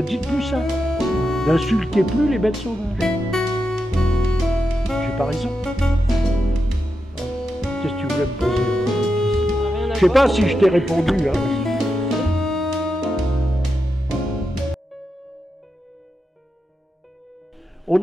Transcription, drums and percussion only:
0.07 ride soft
0.23 ride soft
0.69 cross-stick medium
0.69 hi-hat pedal medium
0.69 ride medium
1.00 snare medium
1.00 ride medium
1.62 hi-hat pedal soft
1.62 ride soft
1.93 ride soft
2.08 ride soft
2.54 cross-stick medium
2.54 hi-hat pedal medium
2.54 ride medium
3.00 ride medium
3.47 hi-hat pedal soft
3.47 ride medium
3.78 ride soft
3.93 ride medium
4.24 ride soft
4.39 cross-stick medium
4.39 hi-hat pedal soft
4.39 ride medium
4.71 ride soft
4.86 ride soft
5.32 hi-hat pedal medium
5.32 ride soft
5.64 ride soft
5.79 ride soft
6.09 snare medium
6.09 ride medium
6.25 hi-hat pedal soft
6.56 ride soft
6.71 ride soft
7.17 hi-hat pedal soft
7.17 ride medium
7.48 ride soft
7.63 ride medium
8.09 cross-stick medium
8.09 snare soft
8.09 hi-hat pedal medium
8.09 ride medium
8.40 kick soft
8.40 ride soft
8.56 ride soft
8.87 snare medium
8.87 ride medium
9.02 hi-hat pedal medium
9.34 ride soft
9.49 ride soft
9.95 cross-stick medium
9.95 hi-hat pedal soft
9.95 ride medium
10.26 ride soft
10.41 ride medium
10.88 hi-hat pedal medium
10.88 ride medium
11.19 ride soft
11.34 ride soft
11.80 cross-stick medium
11.80 hi-hat pedal medium
11.80 ride medium
12.11 snare medium
12.11 ride medium
12.72 hi-hat pedal soft
12.72 ride medium
13.03 ride soft
13.19 ride soft
13.64 cross-stick medium
13.64 hi-hat pedal soft
13.64 ride medium
14.11 ride medium
14.57 hi-hat pedal soft
14.57 ride medium

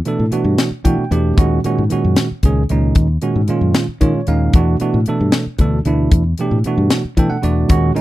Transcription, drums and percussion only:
0.05 closed hi-hat medium
0.32 closed hi-hat medium
0.58 snare medium
0.58 closed hi-hat medium
0.85 kick medium
0.85 closed hi-hat medium
1.12 closed hi-hat medium
1.38 kick loud
1.38 closed hi-hat medium
1.64 closed hi-hat medium
1.90 closed hi-hat medium
2.16 snare medium
2.16 closed hi-hat medium
2.43 kick medium
2.43 closed hi-hat medium
2.69 closed hi-hat medium
2.95 kick loud
2.95 closed hi-hat medium
3.22 closed hi-hat medium
3.48 closed hi-hat medium
3.74 snare medium
3.74 closed hi-hat medium
4.01 kick medium
4.01 closed hi-hat medium
4.27 closed hi-hat medium
4.53 kick loud
4.53 closed hi-hat medium
4.80 closed hi-hat medium
5.06 closed hi-hat medium
5.32 snare medium
5.32 closed hi-hat medium
5.58 kick medium
5.58 closed hi-hat medium
5.85 closed hi-hat medium
6.11 kick loud
6.11 closed hi-hat medium
6.38 closed hi-hat medium
6.64 closed hi-hat medium
6.90 snare loud
6.90 closed hi-hat medium
7.17 kick medium
7.17 closed hi-hat medium
7.43 closed hi-hat medium
7.69 kick loud
7.69 closed hi-hat medium
7.96 closed hi-hat medium

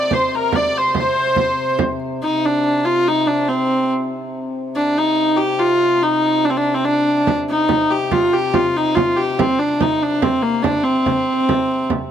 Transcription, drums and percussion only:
0.11 frame drum medium
0.52 frame drum medium
0.95 frame drum medium
1.15 frame drum soft
1.36 frame drum medium
1.58 frame drum soft
1.79 frame drum medium
2.00 frame drum soft
7.27 frame drum medium
7.69 frame drum medium
8.11 frame drum medium
8.54 frame drum medium
8.97 frame drum medium
9.39 frame drum medium
9.81 frame drum medium
10.22 frame drum medium
10.64 frame drum medium
11.06 frame drum medium
11.49 frame drum medium
11.90 frame drum medium

